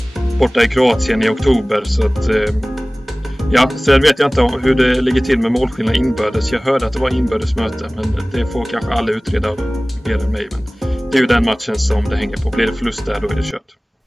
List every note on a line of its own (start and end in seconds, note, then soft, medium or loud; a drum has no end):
0.00 closed hi-hat medium
0.00 downlifter medium
0.00 shaker medium
0.15 0.40 C2 loud
0.15 0.37 C#3 medium
0.15 0.37 A#3 medium
0.15 0.37 F4 medium
0.15 kick medium
0.15 cross-stick medium
0.15 high bongo medium
0.15 shaker medium
0.30 shaker medium
0.47 high bongo medium
0.47 shaker medium
0.61 0.74 A#1 loud
0.61 closed hi-hat medium
0.61 low bongo medium
0.61 shaker medium
0.77 high bongo medium
0.77 shaker medium
0.92 1.17 F1 loud
0.92 1.35 F3 medium
0.92 1.35 C4 medium
0.92 1.36 G#4 loud
0.92 kick loud
0.92 high bongo medium
0.92 shaker medium
1.09 shaker medium
1.23 cross-stick medium
1.23 closed hi-hat medium
1.23 shaker medium
1.39 1.51 G#1 medium
1.39 1.60 F3 medium
1.39 1.60 C4 medium
1.39 1.61 G#4 medium
1.39 kick medium
1.39 shaker medium
1.54 shaker medium
1.70 shaker soft
1.84 2.10 C2 loud
1.84 closed hi-hat medium
1.84 high bongo medium
1.84 low bongo medium
1.84 shaker medium
2.01 cross-stick loud
2.01 shaker medium
2.15 2.54 F1 loud
2.15 2.38 F3 medium
2.15 2.38 C4 medium
2.15 2.38 G#4 loud
2.15 kick medium
2.15 high bongo medium
2.15 shaker medium
2.32 high bongo medium
2.32 shaker medium
2.47 kick medium
2.47 closed hi-hat medium
2.47 shaker medium
2.63 2.99 F1 medium
2.63 2.84 F3 medium
2.63 2.84 C4 medium
2.63 2.84 G#4 medium
2.63 cross-stick medium
2.63 high bongo medium
2.63 shaker medium
2.77 cross-stick medium
2.77 shaker medium
2.94 high bongo medium
2.94 shaker soft
3.08 3.33 G#1 loud
3.08 cross-stick loud
3.08 closed hi-hat medium
3.08 low bongo medium
3.08 shaker medium
3.25 cross-stick medium
3.25 high bongo medium
3.25 shaker medium
3.39 3.64 G#1 loud
3.39 3.83 D#3 loud
3.39 3.83 C4 medium
3.39 3.83 G#4 loud
3.39 kick loud
3.39 high bongo medium
3.39 shaker medium
3.56 shaker medium
3.70 cross-stick medium
3.70 closed hi-hat medium
3.70 shaker medium
3.87 3.98 C2 medium
3.87 4.08 D#3 medium
3.87 4.08 C4 medium
3.87 4.08 G#4 medium
3.87 kick medium
3.87 shaker medium
4.01 shaker medium
4.18 shaker soft
4.32 4.57 D#2 medium
4.32 kick loud
4.32 closed hi-hat medium
4.32 high bongo medium
4.32 low bongo medium
4.32 shaker medium
4.49 cross-stick medium
4.49 shaker medium
4.63 5.01 G#1 loud
4.63 4.85 D#3 medium
4.63 4.85 C4 medium
4.63 4.85 G#4 loud
4.63 high bongo medium
4.63 shaker medium
4.79 high bongo medium
4.79 shaker medium
4.94 closed hi-hat medium
4.94 shaker medium
5.10 5.35 A#1 medium
5.10 5.31 D#3 medium
5.10 5.32 C4 medium
5.10 5.32 G#4 medium
5.10 kick medium
5.10 cross-stick medium
5.10 high bongo medium
5.10 shaker medium
5.25 shaker medium
5.42 high bongo medium
5.42 shaker medium
5.56 5.69 G#1 medium
5.56 closed hi-hat medium
5.56 low bongo medium
5.56 shaker medium
5.72 high bongo medium
5.72 shaker medium
5.87 6.12 D#2 loud
5.87 6.30 F#3 medium
5.87 6.30 D#4 medium
5.87 6.30 A#4 loud
5.87 kick loud
5.87 high bongo medium
5.87 shaker medium
6.04 shaker medium
6.18 cross-stick medium
6.18 closed hi-hat medium
6.18 shaker medium
6.34 6.46 D#2 medium
6.34 6.55 F#3 medium
6.34 6.55 D#4 medium
6.34 6.55 A#4 medium
6.34 kick medium
6.34 shaker medium
6.49 shaker medium
6.65 shaker soft
6.79 7.04 A#1 medium
6.79 closed hi-hat medium
6.79 high bongo medium
6.79 low bongo medium
6.79 shaker medium
6.96 cross-stick loud
6.96 shaker medium
7.10 7.48 D#2 loud
7.10 7.33 F#3 medium
7.10 7.33 D#4 medium
7.10 7.33 A#4 loud
7.10 kick medium
7.10 high bongo medium
7.10 shaker medium
7.27 high bongo medium
7.27 shaker medium
7.42 kick medium
7.42 closed hi-hat medium
7.42 shaker medium
7.58 7.94 D#2 medium
7.58 7.79 F#3 medium
7.58 7.79 D#4 medium
7.58 7.79 A#4 medium
7.58 cross-stick medium
7.58 high bongo medium
7.58 shaker medium
7.72 cross-stick medium
7.72 shaker medium
7.89 high bongo medium
7.89 shaker medium
8.03 8.28 F#2 medium
8.03 kick loud
8.03 cross-stick loud
8.03 closed hi-hat medium
8.03 low bongo medium
8.03 shaker medium
8.20 cross-stick medium
8.20 high bongo medium
8.20 shaker medium
8.34 8.59 A#1 loud
8.34 8.78 F3 medium
8.34 8.78 C#4 medium
8.34 8.78 A#4 loud
8.34 kick loud
8.34 high bongo medium
8.34 shaker medium
8.51 shaker medium
8.65 cross-stick medium
8.65 closed hi-hat medium
8.65 shaker medium
8.81 8.93 C#2 medium
8.81 9.03 F3 medium
8.81 9.03 C#4 medium
8.81 9.03 A#4 medium
8.81 kick medium
8.81 shaker medium
8.96 shaker medium
9.12 shaker soft
9.27 9.52 F2 medium
9.27 kick loud
9.27 closed hi-hat medium
9.27 high bongo medium
9.27 low bongo medium
9.27 shaker medium
9.44 cross-stick loud
9.44 shaker medium
9.58 9.96 A#1 loud
9.58 9.80 F3 medium
9.58 9.80 C#4 medium
9.58 9.80 A#4 loud
9.58 high bongo medium
9.58 shaker medium
9.74 high bongo medium
9.74 shaker medium
9.89 closed hi-hat medium
9.89 shaker medium
10.05 10.30 C2 medium
10.05 10.26 F3 medium
10.05 10.26 C#4 medium
10.05 10.27 A#4 medium
10.05 kick medium
10.05 cross-stick medium
10.05 high bongo medium
10.05 shaker medium
10.20 shaker medium
10.36 high bongo medium
10.36 shaker medium
10.51 10.64 A#1 loud
10.51 closed hi-hat medium
10.51 low bongo medium
10.51 shaker medium
10.67 high bongo medium
10.67 shaker medium
10.81 11.06 F1 loud
10.81 11.25 F3 loud
10.81 11.25 C4 medium
10.81 11.25 G#4 loud
10.81 kick loud
10.81 high bongo medium
10.81 shaker medium
10.99 shaker medium
11.13 cross-stick medium
11.13 closed hi-hat medium
11.13 shaker medium
11.29 11.41 G#1 medium
11.29 11.50 F3 medium
11.29 11.50 C4 medium
11.29 11.50 G#4 medium
11.29 kick medium
11.29 shaker medium
11.44 shaker medium
11.60 shaker soft
11.74 11.99 C2 loud
11.74 closed hi-hat medium
11.74 high bongo medium
11.74 low bongo medium
11.74 shaker medium
11.91 cross-stick medium
11.91 shaker medium
12.05 12.43 F1 loud
12.05 12.27 F3 medium
12.05 12.28 C4 medium
12.05 12.28 G#4 loud
12.05 kick medium
12.05 high bongo medium
12.05 shaker medium
12.22 high bongo medium
12.22 shaker medium
12.36 kick loud
12.36 closed hi-hat medium
12.36 shaker medium
12.52 12.89 F1 loud
12.52 12.74 F3 medium
12.52 12.74 C4 medium
12.52 12.74 G#4 medium
12.52 cross-stick medium
12.52 high bongo medium
12.52 shaker medium
12.67 cross-stick medium
12.67 shaker medium
12.84 high bongo medium
12.84 shaker medium
12.98 13.23 G#1 medium
12.98 cross-stick loud
12.98 closed hi-hat medium
12.98 low bongo medium
12.98 shaker medium
13.15 cross-stick medium
13.15 high bongo medium
13.15 shaker medium
13.29 13.51 G#1 loud
13.29 13.51 D#3 loud
13.29 13.51 C4 medium
13.29 13.51 G#4 loud
13.29 kick loud
13.29 high bongo medium
13.29 shaker medium
13.46 shaker medium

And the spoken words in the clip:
borta i Kroatien i oktober så att eh, Ja, sen vet jag inte hur det ligger till med målskillnad inbördes. Jag hörde att det var inbördes möte, men det får kanske alla utreda mer än mig. Men det är ju den matchen som det hänger på. Blir det förlust där, då är det kört.